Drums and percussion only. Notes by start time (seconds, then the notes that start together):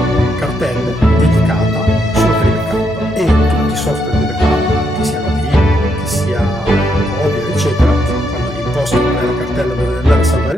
0.18 taiko low
1.02 taiko
1.87 taiko low
2.44 taiko low
3.29 taiko
4.13 taiko low
4.69 taiko low
5.54 taiko
6.39 taiko low
6.95 taiko low
7.79 taiko
10.06 taiko